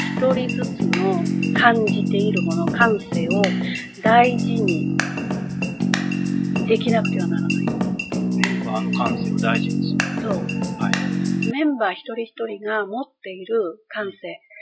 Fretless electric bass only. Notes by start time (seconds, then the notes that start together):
Already playing: F#1
0.80 F#1
1.87 F#1
3.12 F#1
3.30 B1
4.06 F#1
5.80 F#1
6.87 F#1
8.12 B1
9.06 F#1
10.81 F#1